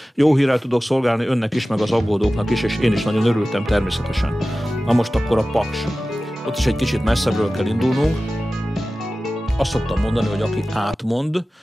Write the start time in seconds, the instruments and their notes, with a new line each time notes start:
1.52 snare
1.77 snare
1.89 snare
2.00 mid tom
2.23 fingered electric bass A1, clean electric guitar A2 G#4, kick, closed hi-hat
2.36 clean electric guitar C#5
2.47 clean electric guitar C#4 A4, closed hi-hat
2.59 clean electric guitar C#5
2.72 clean electric guitar F#4 B4, closed hi-hat
2.82 clean electric guitar G#4
2.93 clean electric guitar A2 E5, snare, closed hi-hat
3.07 clean electric guitar C#5
3.17 clean electric guitar E3 F#4, closed hi-hat
3.32 clean electric guitar G#4
3.42 clean electric guitar C#4 A4, closed hi-hat
3.57 clean electric guitar C#5
3.65 clean electric guitar E3 B3 D4 G#4
3.69 fingered electric bass E1, kick, closed hi-hat
3.80 clean electric guitar B4
3.91 fingered electric bass E1, clean electric guitar D4 G#4, closed hi-hat
4.04 clean electric guitar C#5
4.16 fingered electric bass G#1, clean electric guitar G#4 B4, kick, closed hi-hat
4.29 clean electric guitar G#4
4.40 clean electric guitar B2 E5, snare, closed hi-hat
4.53 clean electric guitar D5
4.64 clean electric guitar B3 F#4, closed hi-hat
4.78 clean electric guitar G#4
4.89 clean electric guitar D4 B4, closed hi-hat
5.02 clean electric guitar D5
5.13 fingered electric bass D2, clean electric guitar D3 F#3 A3 D4 A4, kick, closed hi-hat
5.26 clean electric guitar D5
5.38 clean electric guitar A3 B4, closed hi-hat
5.50 clean electric guitar C#5
5.62 clean electric guitar F#4 B4, closed hi-hat
5.73 clean electric guitar A4
5.85 clean electric guitar D3 E5, snare, closed hi-hat
5.98 clean electric guitar D5
6.09 clean electric guitar F#3 G#4, closed hi-hat
6.21 clean electric guitar A4
6.33 clean electric guitar A3 B4, closed hi-hat
6.45 clean electric guitar D5
6.57 fingered electric bass D2, clean electric guitar D3 A4, kick, closed hi-hat
6.70 clean electric guitar D5
6.81 fingered electric bass D2, clean electric guitar B3 B4, closed hi-hat
6.93 clean electric guitar C#5
7.05 fingered electric bass F#2, clean electric guitar G#4 B4, kick, closed hi-hat
7.18 clean electric guitar A4
7.30 clean electric guitar A2 F#5, snare, closed hi-hat
7.43 clean electric guitar D5
7.55 clean electric guitar F#3 F#4, closed hi-hat
7.67 clean electric guitar G#4
7.79 clean electric guitar A3 A4, snare
7.91 clean electric guitar B3 C#5, snare
8.03 fingered electric bass A1, clean electric guitar A2 G#4, kick, closed hi-hat, crash
8.15 clean electric guitar C#5
8.28 clean electric guitar C#4 A4, closed hi-hat
8.39 clean electric guitar C#5
8.52 clean electric guitar G#4 B4, closed hi-hat
8.64 clean electric guitar G#4
8.76 clean electric guitar A2 E5, snare, closed hi-hat
8.89 clean electric guitar C#5
9.00 clean electric guitar E3 F#4, closed hi-hat
9.12 clean electric guitar G#4
9.24 clean electric guitar C#4 A4, closed hi-hat
9.36 clean electric guitar C#5
9.47 fingered electric bass E1, clean electric guitar E3 G#4, kick, closed hi-hat
9.60 clean electric guitar B4
9.72 fingered electric bass E1, clean electric guitar D4 G#4, closed hi-hat
9.86 clean electric guitar C#5
9.97 fingered electric bass G#1, clean electric guitar G#4 B4, kick, closed hi-hat
10.09 clean electric guitar G#4
10.20 clean electric guitar G#3 E5, snare, closed hi-hat
10.33 clean electric guitar D5
10.43 clean electric guitar F#3 F#4, closed hi-hat
10.57 clean electric guitar G#4
10.68 clean electric guitar E3 B4, closed hi-hat
10.82 clean electric guitar D5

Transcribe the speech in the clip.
jó hírrel tudok szolgálni önnek is, meg az aggódóknak is, és én is nagyon örültem természetesen. Na most akkor a paks. Ott is egy kicsit messzebbről kell indulnunk. Azt szoktam mondani, hogy aki átmond,